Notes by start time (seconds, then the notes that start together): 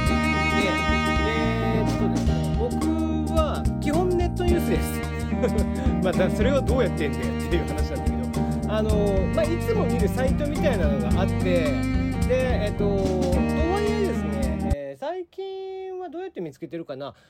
Already playing: D#4
0.06 D#2 C3 D#3 A#3 D#4 G4 A#4, kick, shaker
0.23 shaker
0.34 A#3 D#4 G4 A#4
0.50 D#2 D#4 G4 A#4, shaker
0.54 A#3
0.60 D#2 C3 D#3 A#3 D#4 G4 A#4, snare, shaker
0.77 A#3 D#4 G4 A#4, shaker
0.89 A#3 D#4 G4 A#4, kick
1.06 A#3 D#4 G4 A#4, shaker
1.16 A#3 D#4 A#4, kick
1.20 G4
1.34 A#3 D#4 G4 A#4
1.44 A#1
1.62 A#3 D#4 G4 A#4
1.72 C3 D#3 A#3 D#4 G4 A#4
1.88 snare
1.99 A#1 A#3 D#4 G4 A#4
2.15 snare
2.26 D#2 C3 D#3 A#3 D#4 G4 A#4, kick, crash
2.44 shaker
2.54 A#3 D#4 G4 A#4, kick
2.71 D#2 A#3 D#4 G4 A#4, shaker
2.81 D#2 C3 D#3 A#3 D#4 G4 A#4, cross-stick, shaker
2.99 shaker
3.10 A#3 D#4 G4 A#4
3.26 A#3 D#4 G4 A#4, shaker
3.37 kick, shaker
3.54 A#3 D#4 G4 A#4, shaker
3.65 C2 A#3 D#4 G4 A#4, kick, shaker
3.83 A#3 D#4 G4 A#4, shaker
3.92 A#1 C3 D#3 A#3 D#4 G4 A#4, cross-stick, shaker
4.10 A#3 D#4 G4 A#4, shaker
4.20 A#1, kick
4.37 A#3 D#4 G4 A#4, shaker
4.48 D#2 D#3 G3 A#3 D4 D#4 G4, kick, shaker
4.66 shaker
4.76 A#3 D4 D#4 G4, kick
4.94 shaker
5.03 D#2, cross-stick, shaker
5.19 shaker
5.30 G3 A#3 D4 D#4 G4
5.47 A#3 D4 D#4 G4, shaker
5.58 kick, shaker
5.75 A#3 D4 D#4 G4, shaker
5.85 D#2 F3 A#3 D4 D#4, kick
5.89 G4
6.02 shaker
6.13 D2 D#3 G3 A#3 D4 D#4 G4, cross-stick, shaker
6.30 shaker
6.40 A#1 G3 A#3 D4 D#4 G4, kick
6.57 A#3 D4 D#4 G4, shaker
6.67 D#2 D#3 G3 A#3 D4 D#4 G4, kick, shaker
6.86 shaker
6.96 A#3 D4 D#4 G4, shaker
7.13 shaker
7.23 D#2, cross-stick, shaker
7.40 shaker
7.51 A#3 D4 D#4 G4, kick, shaker
7.68 A#3 D4 D#4 G4, shaker
7.78 kick, shaker
7.96 A#3 D4 D#4 G4, shaker
8.06 D#2 A#3 D4 D#4 G4, kick, shaker
8.23 shaker
8.34 D2 D#3 G3 A#3 D4 D#4 G4, cross-stick, shaker
8.51 shaker
8.62 D2 A#3 D4 D#4 G4, shaker
8.77 A#3 D4 D#4 G4, shaker
8.89 G1 G2 F3 G3 A#3 D4 G4, kick, shaker
9.06 shaker
9.17 F3 A#3 D4 G4, kick
9.34 shaker
9.44 G1, cross-stick, shaker
9.61 shaker
9.73 F3 A#3 D4 G4
9.89 F3 A#3 D4 G4, shaker
9.99 G3, kick, shaker
10.17 F3 A#3 D4 G4, shaker
10.27 G1 F3 A#3 D4 G4, kick, shaker
10.45 shaker
10.55 F1 G2 F3 G3 A#3 D4 G4, cross-stick, shaker
10.73 shaker
10.83 D2 F3 G#3 A#3 D4 G4, kick, cross-stick
11.00 F3 A#3 D4 G4, shaker
11.11 G1 G2 F3 G3 A#3 D4 G4, kick, shaker
11.28 shaker
11.40 F3 A#3 C4 D4 G4, shaker
11.56 shaker
11.66 G1, cross-stick, shaker
11.83 shaker
11.93 F3 A#3 D4 G4, kick
12.12 F3 A#3 D4 G4, shaker
12.22 kick, shaker
12.40 F3 A#3 D4 G4, shaker
12.49 G1 F3 A#3 D4 G4, kick
12.67 shaker
12.77 F1 G2 F3 G3 A#3 D4 G4
13.04 D#2 A#3 D4 D#4 G4, snare
13.21 A#3 D4 D#4 G4, snare
13.32 D#3 G3 A#3 D4 D#4 G4, kick, shaker
13.49 shaker
13.60 A#3 D4 D#4 G4, kick
13.76 shaker
13.87 D#2, cross-stick, shaker
14.04 shaker
14.15 G#3 A#3 D4 D#4
14.19 G4
14.32 A#3 D4 D#4 G4, shaker
14.43 G3, kick, shaker
14.60 A#3 D4 D#4 G4, shaker